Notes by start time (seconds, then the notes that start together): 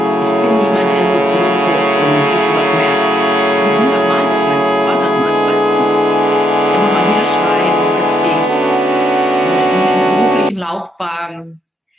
Already playing: C#3 F#3 A3 E4 G#4
5.24 D3 G#3 B3
8.49 D3 A3 C#4 F#4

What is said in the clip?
ich bin niemand, der so zurückguckt und sich sowas merkt ganz hundertmal wahrscheinlich, zweihundertmal, ich weiß es nicht. Einfach mal hier schreien, möchte ich, ne, in, in der beruflichen Laufbahn.